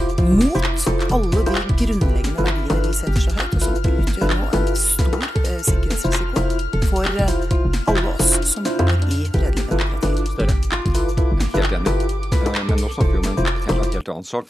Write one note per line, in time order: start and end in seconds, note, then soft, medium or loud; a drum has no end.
0.00 0.27 F1 loud
0.00 2.02 D6 medium
0.09 shaker soft
0.18 0.32 E4 medium
0.18 0.32 F4 medium
0.18 0.40 F4 medium
0.18 0.32 C5 medium
0.18 kick loud
0.18 closed hi-hat medium
0.18 shaker soft
0.32 0.48 F1 medium
0.41 snare medium
0.41 open hi-hat loud
0.41 shaker medium
0.55 0.83 F1 medium
0.55 0.64 E4 loud
0.55 0.76 E4 loud
0.55 0.64 F4 medium
0.55 0.64 C5 loud
0.55 shaker soft
0.64 clap loud
0.64 shaker soft
0.87 1.09 F1 medium
0.87 1.06 E4 medium
0.87 1.06 F4 medium
0.87 1.17 A4 medium
0.87 1.06 C5 loud
0.87 open hi-hat loud
0.87 high bongo medium
0.87 shaker medium
1.00 clap medium
1.00 closed hi-hat medium
1.00 shaker soft
1.09 1.64 F1 medium
1.09 closed hi-hat medium
1.09 shaker soft
1.23 closed hi-hat soft
1.32 1.44 E4 medium
1.32 1.44 F4 medium
1.32 1.55 G4 medium
1.32 1.44 C5 loud
1.32 kick loud
1.32 snare medium
1.32 open hi-hat loud
1.32 shaker medium
1.46 1.56 E4 medium
1.46 1.56 F4 medium
1.46 1.56 C5 loud
1.46 closed hi-hat medium
1.46 high bongo medium
1.46 shaker soft
1.55 clap loud
1.55 shaker soft
1.69 1.98 F1 medium
1.69 1.91 E4 medium
1.69 kick loud
1.69 closed hi-hat medium
1.78 open hi-hat loud
1.78 shaker medium
1.92 shaker soft
2.01 2.33 G1 loud
2.01 2.16 E4 medium
2.01 2.16 F4 medium
2.01 2.31 G4 loud
2.01 2.15 A4 medium
2.01 2.16 B4 medium
2.01 9.35 F6 medium
2.01 kick loud
2.01 closed hi-hat medium
2.01 shaker soft
2.24 snare medium
2.24 open hi-hat loud
2.24 shaker medium
2.38 2.67 G1 medium
2.38 2.47 E4 medium
2.38 2.47 F4 medium
2.38 2.47 A4 medium
2.38 2.47 B4 loud
2.38 shaker soft
2.47 2.63 E4 medium
2.47 clap loud
2.47 shaker soft
2.70 3.02 G1 loud
2.70 2.92 D4 medium
2.70 2.90 E4 medium
2.70 2.90 F4 medium
2.70 2.90 A4 medium
2.70 2.90 B4 medium
2.70 open hi-hat loud
2.70 high bongo medium
2.70 shaker medium
2.84 closed hi-hat medium
2.84 shaker soft
2.93 closed hi-hat medium
2.93 shaker soft
3.07 3.47 G1 medium
3.07 3.28 G4 medium
3.07 closed hi-hat soft
3.16 kick loud
3.16 snare medium
3.16 open hi-hat loud
3.16 shaker medium
3.30 closed hi-hat medium
3.30 shaker soft
3.39 3.69 F4 loud
3.39 clap loud
3.39 shaker soft
3.53 3.93 G1 loud
3.53 kick medium
3.53 closed hi-hat medium
3.61 3.76 E4 medium
3.61 3.76 F4 medium
3.61 3.76 A4 medium
3.61 3.76 B4 loud
3.61 open hi-hat loud
3.61 shaker medium
3.75 shaker soft
3.84 4.06 E4 loud
3.84 3.99 E4 medium
3.84 3.99 F4 medium
3.84 3.99 A4 medium
3.84 3.99 B4 medium
3.84 kick loud
3.84 closed hi-hat medium
3.84 shaker soft
3.98 4.15 G1 medium
4.07 snare medium
4.07 open hi-hat loud
4.07 shaker medium
4.21 4.50 G1 medium
4.21 4.43 D4 loud
4.21 4.31 E4 loud
4.21 4.31 F4 medium
4.21 4.31 A4 medium
4.21 4.31 B4 loud
4.21 shaker soft
4.30 clap loud
4.30 shaker soft
4.53 5.00 G1 medium
4.53 4.73 E4 medium
4.53 4.73 F4 medium
4.53 4.83 G4 loud
4.53 4.73 A4 medium
4.53 4.73 B4 loud
4.53 open hi-hat loud
4.53 high bongo medium
4.53 shaker medium
4.67 closed hi-hat medium
4.67 shaker soft
4.76 closed hi-hat medium
4.76 shaker soft
4.90 closed hi-hat soft
4.99 5.10 D2 medium
4.99 5.13 E4 medium
4.99 5.13 F4 medium
4.99 5.13 A4 medium
4.99 5.21 B4 loud
4.99 5.13 B4 medium
4.99 kick loud
4.99 snare medium
4.99 open hi-hat loud
4.99 shaker medium
5.13 closed hi-hat medium
5.13 high bongo medium
5.13 shaker soft
5.22 clap loud
5.22 shaker soft
5.35 5.57 A4 medium
5.35 kick loud
5.35 closed hi-hat medium
5.45 open hi-hat loud
5.45 shaker medium
5.59 shaker soft
5.67 5.99 F1 loud
5.67 5.82 E4 medium
5.67 5.82 F4 medium
5.67 5.98 A4 loud
5.67 5.82 C5 medium
5.67 kick loud
5.67 closed hi-hat medium
5.67 shaker soft
5.90 snare medium
5.90 open hi-hat loud
5.90 shaker medium
6.04 6.33 F1 medium
6.04 6.14 E4 medium
6.04 6.14 F4 medium
6.04 6.14 C5 loud
6.04 shaker soft
6.13 6.30 F4 medium
6.13 clap loud
6.13 shaker soft
6.36 6.68 F1 medium
6.36 6.58 E4 medium
6.36 6.56 E4 medium
6.36 6.56 F4 medium
6.36 6.56 C5 medium
6.36 open hi-hat loud
6.36 high bongo medium
6.36 shaker medium
6.50 closed hi-hat medium
6.50 shaker soft
6.59 closed hi-hat medium
6.59 shaker soft
6.73 7.14 F1 medium
6.73 6.95 A4 loud
6.73 closed hi-hat soft
6.82 kick loud
6.82 snare medium
6.82 open hi-hat loud
6.82 shaker medium
6.96 closed hi-hat medium
6.96 shaker soft
7.05 7.35 G4 medium
7.05 clap loud
7.05 shaker soft
7.19 7.60 F1 loud
7.19 kick medium
7.19 closed hi-hat medium
7.28 7.42 E4 medium
7.28 7.42 F4 medium
7.28 7.42 C5 loud
7.28 open hi-hat loud
7.28 shaker medium
7.42 shaker soft
7.51 7.65 E4 medium
7.51 7.73 F4 loud
7.51 7.65 F4 medium
7.51 7.65 C5 medium
7.51 kick loud
7.51 closed hi-hat medium
7.51 shaker soft
7.65 7.81 F1 medium
7.73 snare medium
7.73 open hi-hat loud
7.73 shaker medium
7.87 8.16 F1 medium
7.87 8.09 E4 medium
7.87 7.97 E4 loud
7.87 7.97 F4 medium
7.87 7.97 C5 loud
7.87 shaker soft
7.97 clap loud
7.97 shaker soft
8.19 8.51 F1 loud
8.19 8.50 D4 medium
8.19 8.39 E4 medium
8.19 8.39 F4 medium
8.19 8.39 C5 loud
8.19 open hi-hat loud
8.19 high bongo medium
8.19 shaker medium
8.33 clap medium
8.33 closed hi-hat medium
8.33 shaker soft
8.42 closed hi-hat medium
8.42 shaker soft
8.56 closed hi-hat soft
8.65 8.87 D4 medium
8.65 8.77 E4 medium
8.65 8.77 F4 medium
8.65 8.77 C5 loud
8.65 snare medium
8.65 open hi-hat loud
8.65 shaker medium
8.79 9.31 F2 loud
8.79 8.89 E4 medium
8.79 8.89 F4 medium
8.79 8.89 C5 loud
8.79 closed hi-hat medium
8.79 high bongo medium
8.79 shaker soft
8.88 clap loud
8.88 shaker soft
9.02 9.23 D4 loud
9.02 closed hi-hat medium
9.11 open hi-hat loud
9.11 shaker medium
9.25 closed hi-hat soft
9.25 shaker soft
9.34 9.66 G1 loud
9.34 9.48 E4 medium
9.34 9.48 F4 medium
9.34 9.64 G4 loud
9.34 9.48 A4 medium
9.34 9.48 B4 medium
9.34 14.01 D6 medium
9.34 kick loud
9.34 closed hi-hat medium
9.34 shaker soft
9.57 snare medium
9.57 open hi-hat loud
9.57 shaker medium
9.71 9.99 G1 medium
9.71 9.80 E4 medium
9.71 9.80 F4 medium
9.71 9.80 A4 medium
9.71 9.80 B4 loud
9.71 shaker soft
9.80 9.96 E4 medium
9.80 clap loud
9.80 shaker soft
10.03 10.34 G1 medium
10.03 10.25 D4 loud
10.03 10.23 E4 medium
10.03 10.22 F4 medium
10.03 10.23 A4 medium
10.03 10.23 B4 medium
10.03 open hi-hat loud
10.03 high bongo medium
10.03 shaker medium
10.17 closed hi-hat medium
10.17 shaker soft
10.26 closed hi-hat medium
10.26 shaker soft
10.40 10.80 G1 medium
10.40 10.61 G4 medium
10.40 closed hi-hat soft
10.49 kick loud
10.49 snare medium
10.49 open hi-hat loud
10.49 shaker medium
10.63 closed hi-hat medium
10.63 shaker soft
10.72 11.02 F4 medium
10.72 clap loud
10.72 shaker soft
10.85 11.26 G1 medium
10.85 kick medium
10.85 closed hi-hat medium
10.94 11.09 E4 medium
10.94 11.09 F4 medium
10.94 11.09 A4 medium
10.94 11.09 B4 loud
10.94 open hi-hat loud
10.94 shaker medium
11.09 shaker soft
11.17 11.32 E4 medium
11.17 11.39 E4 medium
11.17 11.32 F4 medium
11.17 11.32 A4 medium
11.17 11.32 B4 medium
11.17 kick loud
11.17 closed hi-hat medium
11.17 shaker soft
11.31 11.48 G1 medium
11.40 snare medium
11.40 open hi-hat loud
11.40 shaker medium
11.54 11.83 G1 medium
11.54 11.76 D4 medium
11.54 11.63 E4 loud
11.54 11.63 F4 medium
11.54 11.63 A4 medium
11.54 11.63 B4 loud
11.54 shaker soft
11.63 clap loud
11.63 shaker soft
11.86 12.33 G1 medium
11.86 12.06 E4 medium
11.86 12.06 F4 medium
11.86 12.16 G4 medium
11.86 12.06 A4 medium
11.86 12.06 B4 loud
11.86 open hi-hat loud
11.86 high bongo medium
11.86 shaker medium
12.00 closed hi-hat medium
12.00 shaker soft
12.09 closed hi-hat medium
12.09 shaker soft
12.23 closed hi-hat soft
12.32 12.42 D2 medium
12.32 12.46 E4 medium
12.32 12.46 F4 medium
12.32 12.46 A4 medium
12.32 12.54 B4 loud
12.32 12.46 B4 medium
12.32 kick loud
12.32 snare medium
12.32 open hi-hat loud
12.32 shaker medium
12.46 closed hi-hat medium
12.46 high bongo medium
12.46 shaker soft
12.55 clap loud
12.55 shaker soft
12.69 12.90 A4 loud
12.69 kick loud
12.69 closed hi-hat medium
12.78 open hi-hat loud
12.78 shaker medium
12.92 shaker soft
13.00 13.32 F1 loud
13.00 13.15 E4 medium
13.00 13.15 F4 medium
13.00 13.31 A4 loud
13.00 13.15 C5 medium
13.00 kick loud
13.00 closed hi-hat medium
13.00 shaker soft
13.24 snare medium
13.24 open hi-hat loud
13.24 shaker medium
13.37 13.66 F1 medium
13.37 13.47 E4 medium
13.37 13.47 F4 medium
13.37 13.47 C5 loud
13.37 shaker soft
13.46 13.62 F4 medium
13.46 clap loud
13.46 shaker soft
13.69 14.01 F1 loud
13.69 13.91 E4 medium
13.69 13.89 E4 medium
13.69 13.89 F4 medium
13.69 13.89 C5 medium
13.69 open hi-hat loud
13.69 high bongo medium
13.69 shaker medium
13.83 closed hi-hat medium
13.83 shaker soft
13.92 closed hi-hat medium
13.92 shaker soft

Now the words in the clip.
mot alle de grunnleggende verdiene vi setter så høyt, og som utgjør nå en stor sikkerhetsrisiko for alle oss som bor i fredelige demokratier. Større. Jeg er helt enig. Men nå snakker vi om en helt, helt annen sak.